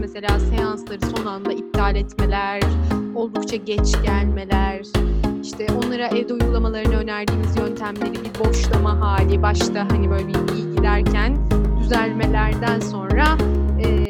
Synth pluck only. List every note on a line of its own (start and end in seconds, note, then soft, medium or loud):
0.28 0.45 A#3 medium
0.28 0.45 D#4 medium
0.28 0.45 F4 medium
0.28 0.45 G4 medium
0.58 0.99 A#3 loud
0.58 0.99 D#4 medium
0.58 0.99 F4 medium
0.58 0.99 G4 loud
1.02 1.17 A#3 medium
1.02 1.17 D#4 medium
1.02 1.17 F4 medium
1.02 1.17 G4 medium
1.45 1.61 A#3 medium
1.45 1.62 D#4 medium
1.45 1.62 F4 medium
1.45 1.62 G4 medium
1.74 1.91 G#3 medium
1.74 1.91 C4 medium
1.74 1.91 D#4 medium
1.74 1.91 G#4 loud
2.19 2.34 G#3 medium
2.19 2.34 C4 medium
2.19 2.34 D#4 medium
2.19 2.34 G#4 medium
2.61 2.78 G#3 medium
2.61 2.78 C4 medium
2.61 2.78 D#4 medium
2.61 2.78 G#4 medium
2.90 3.31 G#3 medium
2.90 3.32 C4 medium
2.90 3.32 D#4 medium
2.90 3.32 G#4 loud
3.35 3.50 G#3 medium
3.35 3.50 C4 medium
3.35 3.50 D#4 medium
3.35 3.50 G#4 medium
3.78 3.94 G#3 medium
3.78 3.95 C4 medium
3.78 3.95 D#4 medium
3.78 3.95 G#4 medium
4.07 4.24 G#3 loud
4.07 4.24 C#4 medium
4.07 4.24 F4 medium
4.07 4.24 G#4 loud
4.51 4.67 G#3 medium
4.51 4.67 C#4 medium
4.51 4.67 F4 medium
4.51 4.67 G#4 medium
4.94 5.11 G#3 medium
4.94 5.11 C#4 medium
4.94 5.11 F4 medium
4.94 5.11 G#4 medium
5.24 5.65 G#3 medium
5.24 5.65 C#4 medium
5.24 5.65 F4 medium
5.24 5.65 G#4 loud
5.68 5.83 G#3 medium
5.68 5.83 C#4 medium
5.68 5.83 F4 medium
5.68 5.83 G#4 medium
6.11 6.28 G#3 medium
6.11 6.28 C#4 medium
6.11 6.28 F4 medium
6.11 6.28 G#4 medium
6.40 6.57 A#3 loud
6.40 6.57 C#4 medium
6.40 6.57 F4 medium
6.40 6.57 A#4 loud
6.85 7.00 A#3 medium
6.85 7.00 C#4 medium
6.85 7.00 F4 medium
6.85 7.00 A#4 medium
7.27 7.44 A#3 medium
7.27 7.44 C#4 medium
7.27 7.44 F4 medium
7.27 7.44 A#4 medium
7.57 7.98 A#3 medium
7.57 7.98 C#4 medium
7.57 7.98 F4 medium
7.57 7.98 A#4 loud
8.01 8.16 A#3 medium
8.01 8.16 C#4 medium
8.01 8.16 F4 medium
8.01 8.16 A#4 medium
8.44 8.60 A#3 medium
8.44 8.61 C#4 medium
8.44 8.61 F4 medium
8.44 8.61 A#4 medium
8.73 8.90 A#3 loud
8.73 8.90 D#4 medium
8.73 8.90 F4 medium
8.73 8.90 G4 loud
9.18 9.33 A#3 medium
9.18 9.33 D#4 medium
9.18 9.33 F4 medium
9.18 9.33 G4 medium
9.60 9.77 A#3 medium
9.60 9.77 D#4 medium
9.60 9.77 F4 medium
9.60 9.77 G4 medium
9.90 10.31 A#3 loud
9.90 10.31 D#4 medium
9.90 10.31 F4 medium
9.90 10.31 G4 loud
10.34 10.49 A#3 medium
10.34 10.49 D#4 medium
10.34 10.49 F4 medium
10.34 10.49 G4 medium
10.77 10.94 A#3 medium
10.77 10.94 D#4 medium
10.77 10.94 F4 medium
10.77 10.94 G4 medium
11.06 11.23 G#3 medium
11.06 11.23 C4 medium
11.06 11.23 D#4 medium
11.06 11.23 G#4 loud
11.51 11.66 G#3 medium
11.51 11.66 C4 medium
11.51 11.66 D#4 medium
11.51 11.66 G#4 medium
11.93 12.10 G#3 medium
11.93 12.10 C4 medium
11.93 12.10 D#4 medium
11.93 12.10 G#4 medium
12.23 12.64 G#3 medium
12.23 12.64 C4 medium
12.23 12.64 D#4 medium
12.23 12.64 G#4 loud
12.67 12.82 G#3 medium
12.67 12.82 C4 medium
12.67 12.82 D#4 medium
12.67 12.82 G#4 medium
13.10 13.27 G#3 medium
13.10 13.27 C4 medium
13.10 13.27 D#4 medium
13.10 13.27 G#4 medium
13.39 13.56 G#3 medium
13.39 13.56 C#4 medium
13.39 13.56 F4 medium
13.39 13.56 G#4 loud
13.84 13.99 G#3 medium
13.84 13.99 C#4 medium
13.84 13.99 F4 medium
13.84 13.99 G#4 medium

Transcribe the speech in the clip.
Mesela seansları son anda iptal etmeler, oldukça geç gelmeler, işte onlara evde uygulamalarını önerdiğimiz yöntemleri bir boşlama hali, başta hani böyle bir iyi giderken düzelmelerden sonra e,